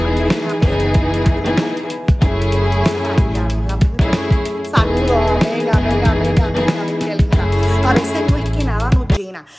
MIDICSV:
0, 0, Header, 1, 4, 480
1, 0, Start_track
1, 0, Tempo, 638298
1, 1667, Time_signature, 4, 2, 24, 8
1, 6894, End_track
2, 0, Start_track
2, 0, Title_t, "String section"
2, 0, Program_c, 0, 48
2, 0, Note_on_c, 0, 52, 96
2, 0, Note_on_c, 0, 59, 98
2, 0, Note_on_c, 0, 63, 92
2, 0, Note_on_c, 0, 64, 88
2, 0, Note_on_c, 0, 68, 113
2, 414, Note_off_c, 0, 52, 0
2, 415, Note_off_c, 0, 59, 0
2, 416, Note_off_c, 0, 63, 0
2, 417, Note_off_c, 0, 64, 0
2, 419, Note_off_c, 0, 68, 0
2, 462, Note_on_c, 0, 52, 108
2, 463, Note_on_c, 0, 59, 98
2, 467, Note_on_c, 0, 63, 101
2, 469, Note_on_c, 0, 64, 84
2, 471, Note_on_c, 0, 68, 122
2, 1026, Note_off_c, 0, 52, 0
2, 1027, Note_off_c, 0, 59, 0
2, 1029, Note_off_c, 0, 63, 0
2, 1030, Note_off_c, 0, 64, 0
2, 1031, Note_off_c, 0, 68, 0
2, 1078, Note_on_c, 0, 52, 100
2, 1080, Note_on_c, 0, 59, 84
2, 1083, Note_on_c, 0, 63, 86
2, 1085, Note_on_c, 0, 64, 82
2, 1087, Note_on_c, 0, 68, 107
2, 1399, Note_off_c, 0, 52, 0
2, 1401, Note_off_c, 0, 59, 0
2, 1402, Note_off_c, 0, 63, 0
2, 1403, Note_off_c, 0, 64, 0
2, 1404, Note_off_c, 0, 68, 0
2, 1660, Note_on_c, 0, 42, 99
2, 1663, Note_on_c, 0, 57, 98
2, 1666, Note_on_c, 0, 61, 91
2, 1668, Note_on_c, 0, 64, 93
2, 1670, Note_on_c, 0, 68, 111
2, 2880, Note_off_c, 0, 42, 0
2, 2882, Note_off_c, 0, 57, 0
2, 2883, Note_off_c, 0, 61, 0
2, 2884, Note_off_c, 0, 64, 0
2, 2885, Note_off_c, 0, 68, 0
2, 3006, Note_on_c, 0, 42, 94
2, 3009, Note_on_c, 0, 57, 87
2, 3011, Note_on_c, 0, 61, 86
2, 3013, Note_on_c, 0, 64, 90
2, 3016, Note_on_c, 0, 68, 108
2, 3441, Note_off_c, 0, 42, 0
2, 3443, Note_off_c, 0, 57, 0
2, 3444, Note_off_c, 0, 61, 0
2, 3445, Note_off_c, 0, 64, 0
2, 3446, Note_off_c, 0, 68, 0
2, 3580, Note_on_c, 0, 52, 94
2, 3583, Note_on_c, 0, 59, 100
2, 3585, Note_on_c, 0, 63, 90
2, 3588, Note_on_c, 0, 64, 91
2, 3590, Note_on_c, 0, 68, 115
2, 4254, Note_off_c, 0, 52, 0
2, 4255, Note_off_c, 0, 59, 0
2, 4256, Note_off_c, 0, 63, 0
2, 4258, Note_off_c, 0, 64, 0
2, 4259, Note_off_c, 0, 68, 0
2, 4302, Note_on_c, 0, 52, 113
2, 4304, Note_on_c, 0, 59, 96
2, 4307, Note_on_c, 0, 63, 96
2, 4309, Note_on_c, 0, 64, 83
2, 4311, Note_on_c, 0, 68, 121
2, 4866, Note_off_c, 0, 52, 0
2, 4867, Note_off_c, 0, 59, 0
2, 4869, Note_off_c, 0, 63, 0
2, 4870, Note_off_c, 0, 64, 0
2, 4871, Note_off_c, 0, 68, 0
2, 4918, Note_on_c, 0, 52, 94
2, 4921, Note_on_c, 0, 59, 85
2, 4923, Note_on_c, 0, 63, 85
2, 4925, Note_on_c, 0, 64, 82
2, 4928, Note_on_c, 0, 68, 102
2, 5240, Note_off_c, 0, 52, 0
2, 5241, Note_off_c, 0, 59, 0
2, 5242, Note_off_c, 0, 63, 0
2, 5243, Note_off_c, 0, 64, 0
2, 5245, Note_off_c, 0, 68, 0
2, 5500, Note_on_c, 0, 42, 96
2, 5502, Note_on_c, 0, 57, 96
2, 5505, Note_on_c, 0, 61, 88
2, 5507, Note_on_c, 0, 64, 95
2, 5510, Note_on_c, 0, 68, 114
2, 6720, Note_off_c, 0, 42, 0
2, 6721, Note_off_c, 0, 57, 0
2, 6722, Note_off_c, 0, 61, 0
2, 6724, Note_off_c, 0, 64, 0
2, 6725, Note_off_c, 0, 68, 0
2, 6847, Note_on_c, 0, 42, 91
2, 6849, Note_on_c, 0, 57, 89
2, 6852, Note_on_c, 0, 61, 81
2, 6854, Note_on_c, 0, 64, 89
2, 6856, Note_on_c, 0, 68, 110
2, 6894, Note_off_c, 0, 42, 0
2, 6894, Note_off_c, 0, 57, 0
2, 6894, Note_off_c, 0, 61, 0
2, 6894, Note_off_c, 0, 64, 0
2, 6894, Note_off_c, 0, 68, 0
2, 6894, End_track
3, 0, Start_track
3, 0, Title_t, "Fingered electric bass"
3, 0, Program_c, 1, 33
3, 0, Note_on_c, 1, 28, 116
3, 198, Note_off_c, 1, 28, 0
3, 471, Note_on_c, 1, 30, 94
3, 1159, Note_off_c, 1, 30, 0
3, 1669, Note_on_c, 1, 30, 107
3, 2118, Note_off_c, 1, 30, 0
3, 2391, Note_on_c, 1, 33, 94
3, 3079, Note_off_c, 1, 33, 0
3, 3590, Note_on_c, 1, 28, 112
3, 4039, Note_off_c, 1, 28, 0
3, 4312, Note_on_c, 1, 30, 94
3, 5000, Note_off_c, 1, 30, 0
3, 5510, Note_on_c, 1, 30, 102
3, 5959, Note_off_c, 1, 30, 0
3, 6232, Note_on_c, 1, 33, 93
3, 6894, Note_off_c, 1, 33, 0
3, 6894, End_track
4, 0, Start_track
4, 0, Title_t, "Drums"
4, 126, Note_on_c, 9, 42, 48
4, 201, Note_off_c, 9, 42, 0
4, 227, Note_on_c, 9, 38, 115
4, 243, Note_on_c, 9, 42, 106
4, 303, Note_off_c, 9, 38, 0
4, 318, Note_off_c, 9, 42, 0
4, 372, Note_on_c, 9, 42, 45
4, 447, Note_off_c, 9, 42, 0
4, 469, Note_on_c, 9, 36, 93
4, 474, Note_on_c, 9, 42, 81
4, 544, Note_off_c, 9, 36, 0
4, 549, Note_off_c, 9, 42, 0
4, 600, Note_on_c, 9, 42, 53
4, 676, Note_off_c, 9, 42, 0
4, 709, Note_on_c, 9, 42, 88
4, 713, Note_on_c, 9, 36, 98
4, 784, Note_off_c, 9, 42, 0
4, 789, Note_off_c, 9, 36, 0
4, 856, Note_on_c, 9, 42, 55
4, 931, Note_off_c, 9, 42, 0
4, 946, Note_on_c, 9, 42, 71
4, 948, Note_on_c, 9, 36, 93
4, 1021, Note_off_c, 9, 42, 0
4, 1023, Note_off_c, 9, 36, 0
4, 1096, Note_on_c, 9, 42, 57
4, 1172, Note_off_c, 9, 42, 0
4, 1184, Note_on_c, 9, 38, 118
4, 1194, Note_on_c, 9, 42, 86
4, 1259, Note_off_c, 9, 38, 0
4, 1269, Note_off_c, 9, 42, 0
4, 1331, Note_on_c, 9, 42, 43
4, 1406, Note_off_c, 9, 42, 0
4, 1429, Note_on_c, 9, 42, 84
4, 1504, Note_off_c, 9, 42, 0
4, 1566, Note_on_c, 9, 36, 89
4, 1573, Note_on_c, 9, 42, 44
4, 1641, Note_off_c, 9, 36, 0
4, 1648, Note_off_c, 9, 42, 0
4, 1667, Note_on_c, 9, 36, 122
4, 1670, Note_on_c, 9, 42, 99
4, 1742, Note_off_c, 9, 36, 0
4, 1745, Note_off_c, 9, 42, 0
4, 1817, Note_on_c, 9, 42, 52
4, 1892, Note_off_c, 9, 42, 0
4, 1897, Note_on_c, 9, 42, 80
4, 1972, Note_off_c, 9, 42, 0
4, 2047, Note_on_c, 9, 42, 49
4, 2123, Note_off_c, 9, 42, 0
4, 2148, Note_on_c, 9, 38, 117
4, 2164, Note_on_c, 9, 42, 100
4, 2224, Note_off_c, 9, 38, 0
4, 2239, Note_off_c, 9, 42, 0
4, 2292, Note_on_c, 9, 42, 43
4, 2367, Note_off_c, 9, 42, 0
4, 2389, Note_on_c, 9, 36, 93
4, 2394, Note_on_c, 9, 42, 80
4, 2464, Note_off_c, 9, 36, 0
4, 2469, Note_off_c, 9, 42, 0
4, 2521, Note_on_c, 9, 42, 55
4, 2596, Note_off_c, 9, 42, 0
4, 2630, Note_on_c, 9, 42, 84
4, 2706, Note_off_c, 9, 42, 0
4, 2777, Note_on_c, 9, 42, 55
4, 2852, Note_off_c, 9, 42, 0
4, 2866, Note_on_c, 9, 42, 69
4, 2869, Note_on_c, 9, 36, 94
4, 2941, Note_off_c, 9, 42, 0
4, 2944, Note_off_c, 9, 36, 0
4, 3000, Note_on_c, 9, 36, 95
4, 3016, Note_on_c, 9, 42, 57
4, 3075, Note_off_c, 9, 36, 0
4, 3091, Note_off_c, 9, 42, 0
4, 3105, Note_on_c, 9, 38, 116
4, 3114, Note_on_c, 9, 42, 85
4, 3180, Note_off_c, 9, 38, 0
4, 3189, Note_off_c, 9, 42, 0
4, 3238, Note_on_c, 9, 36, 84
4, 3251, Note_on_c, 9, 42, 42
4, 3313, Note_off_c, 9, 36, 0
4, 3326, Note_off_c, 9, 42, 0
4, 3350, Note_on_c, 9, 42, 83
4, 3425, Note_off_c, 9, 42, 0
4, 3494, Note_on_c, 9, 42, 45
4, 3569, Note_off_c, 9, 42, 0
4, 3588, Note_on_c, 9, 36, 126
4, 3591, Note_on_c, 9, 42, 94
4, 3663, Note_off_c, 9, 36, 0
4, 3666, Note_off_c, 9, 42, 0
4, 3737, Note_on_c, 9, 42, 54
4, 3812, Note_off_c, 9, 42, 0
4, 3817, Note_on_c, 9, 42, 76
4, 3893, Note_off_c, 9, 42, 0
4, 3967, Note_on_c, 9, 42, 49
4, 4043, Note_off_c, 9, 42, 0
4, 4069, Note_on_c, 9, 38, 119
4, 4085, Note_on_c, 9, 42, 102
4, 4145, Note_off_c, 9, 38, 0
4, 4160, Note_off_c, 9, 42, 0
4, 4213, Note_on_c, 9, 42, 43
4, 4288, Note_off_c, 9, 42, 0
4, 4310, Note_on_c, 9, 36, 91
4, 4315, Note_on_c, 9, 42, 84
4, 4385, Note_off_c, 9, 36, 0
4, 4390, Note_off_c, 9, 42, 0
4, 4441, Note_on_c, 9, 42, 54
4, 4516, Note_off_c, 9, 42, 0
4, 4551, Note_on_c, 9, 42, 87
4, 4555, Note_on_c, 9, 36, 99
4, 4626, Note_off_c, 9, 42, 0
4, 4630, Note_off_c, 9, 36, 0
4, 4697, Note_on_c, 9, 42, 55
4, 4773, Note_off_c, 9, 42, 0
4, 4787, Note_on_c, 9, 42, 72
4, 4790, Note_on_c, 9, 36, 94
4, 4863, Note_off_c, 9, 42, 0
4, 4865, Note_off_c, 9, 36, 0
4, 4938, Note_on_c, 9, 42, 58
4, 5013, Note_off_c, 9, 42, 0
4, 5025, Note_on_c, 9, 38, 115
4, 5035, Note_on_c, 9, 42, 85
4, 5100, Note_off_c, 9, 38, 0
4, 5110, Note_off_c, 9, 42, 0
4, 5172, Note_on_c, 9, 42, 45
4, 5248, Note_off_c, 9, 42, 0
4, 5270, Note_on_c, 9, 38, 36
4, 5270, Note_on_c, 9, 42, 79
4, 5345, Note_off_c, 9, 38, 0
4, 5346, Note_off_c, 9, 42, 0
4, 5408, Note_on_c, 9, 36, 92
4, 5415, Note_on_c, 9, 42, 46
4, 5483, Note_off_c, 9, 36, 0
4, 5490, Note_off_c, 9, 42, 0
4, 5508, Note_on_c, 9, 36, 120
4, 5512, Note_on_c, 9, 42, 94
4, 5584, Note_off_c, 9, 36, 0
4, 5587, Note_off_c, 9, 42, 0
4, 5657, Note_on_c, 9, 42, 51
4, 5733, Note_off_c, 9, 42, 0
4, 5737, Note_on_c, 9, 42, 78
4, 5812, Note_off_c, 9, 42, 0
4, 5887, Note_on_c, 9, 42, 49
4, 5962, Note_off_c, 9, 42, 0
4, 5988, Note_on_c, 9, 38, 114
4, 6004, Note_on_c, 9, 42, 100
4, 6064, Note_off_c, 9, 38, 0
4, 6079, Note_off_c, 9, 42, 0
4, 6132, Note_on_c, 9, 42, 43
4, 6207, Note_off_c, 9, 42, 0
4, 6230, Note_on_c, 9, 36, 91
4, 6234, Note_on_c, 9, 42, 84
4, 6305, Note_off_c, 9, 36, 0
4, 6310, Note_off_c, 9, 42, 0
4, 6360, Note_on_c, 9, 42, 54
4, 6435, Note_off_c, 9, 42, 0
4, 6470, Note_on_c, 9, 42, 86
4, 6545, Note_off_c, 9, 42, 0
4, 6617, Note_on_c, 9, 42, 54
4, 6692, Note_off_c, 9, 42, 0
4, 6707, Note_on_c, 9, 42, 69
4, 6709, Note_on_c, 9, 36, 95
4, 6782, Note_off_c, 9, 42, 0
4, 6784, Note_off_c, 9, 36, 0
4, 6841, Note_on_c, 9, 36, 98
4, 6857, Note_on_c, 9, 42, 53
4, 6894, Note_off_c, 9, 36, 0
4, 6894, Note_off_c, 9, 42, 0
4, 6894, End_track
0, 0, End_of_file